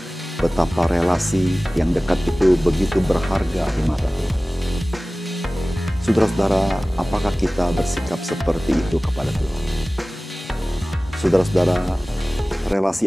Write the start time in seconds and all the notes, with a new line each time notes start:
Already playing: D#3 C#4 F#4
0.07 open hi-hat
0.19 open hi-hat
0.39 D#1 A#3 C#4 D#4 F#4 A#4, cross-stick, open hi-hat
0.51 A#4, open hi-hat
0.71 D#2, open hi-hat
0.83 A#3 C#4 D#4 F#4, kick, open hi-hat
1.02 A#3 C#4 D#4 F#4, open hi-hat
1.13 G#1, snare, open hi-hat
1.34 open hi-hat
1.46 open hi-hat
1.65 D#1 A#3 C#4 D#4 F#4, cross-stick, open hi-hat
1.77 kick, open hi-hat
1.87 open hi-hat
1.97 D#1
2.09 open hi-hat
2.28 G#4, kick, open hi-hat
2.37 open hi-hat
2.41 G#4, snare
2.47 open hi-hat
2.51 open hi-hat
2.60 open hi-hat
2.73 open hi-hat
2.92 A#1 A#3 C#4 D#4 F#4 G#4, cross-stick
3.03 F#1, open hi-hat
3.23 A#3 C#4 D#4 F#4, open hi-hat
3.35 A#3 C#4 D#4 F#4, kick, open hi-hat
3.56 open hi-hat
3.67 G#1, snare, open hi-hat
3.87 kick, open hi-hat
3.98 F#1, kick, open hi-hat
4.18 open hi-hat
4.30 F1 F3 D#4 G#4, kick, open hi-hat
4.50 open hi-hat
4.61 open hi-hat
4.81 kick, open hi-hat
4.93 snare, open hi-hat
5.13 open hi-hat
5.25 open hi-hat
5.44 F1 C4 D#4 F4 G#4 A#4, cross-stick, open hi-hat
5.56 A#4, open hi-hat
5.76 F2, open hi-hat
5.88 C4 D#4 F4 G#4, kick, open hi-hat
6.08 C4 D#4 F4 G#4, open hi-hat
6.19 A#1, snare, open hi-hat
6.39 D#5, open hi-hat
6.51 open hi-hat
6.70 F1 C4 D#4 F4 G#4, cross-stick, open hi-hat
6.82 kick, open hi-hat
7.02 F1, open hi-hat
7.14 open hi-hat
7.34 kick
7.39 open hi-hat
7.45 snare, open hi-hat
7.65 open hi-hat
7.76 F5, open hi-hat
7.97 C2 C4 D#4 F4 G#4, open hi-hat
8.09 open hi-hat
8.28 C4 D#4 F4 G#4, open hi-hat
8.40 F1 C4 D#4 F4 G#4 F5, kick, open hi-hat
8.60 open hi-hat
8.71 G#1, snare, open hi-hat
8.92 kick, open hi-hat
9.03 kick, open hi-hat
9.23 G#1, open hi-hat
9.35 D#1 D#3 C#4 F#4, kick, open hi-hat
9.56 open hi-hat
9.67 open hi-hat
9.86 kick, open hi-hat
9.98 snare, open hi-hat
10.18 open hi-hat
10.30 open hi-hat
10.49 D#1 A#3 C#4 D#4 F#4 A#4, cross-stick, open hi-hat
10.62 A#4, open hi-hat
10.81 D#2, open hi-hat
10.93 A#3 C#4 D#4 F#4, kick
11.13 A#3 C#4 D#4 F#4, open hi-hat
11.24 G#1, snare, open hi-hat
11.44 open hi-hat
11.57 open hi-hat
11.76 D#1 A#3 C#4 D#4 F#4, cross-stick, open hi-hat
11.88 kick, open hi-hat
12.07 D#1, open hi-hat
12.20 open hi-hat
12.39 G#4, kick, open hi-hat
12.51 G#4, snare, open hi-hat
12.70 open hi-hat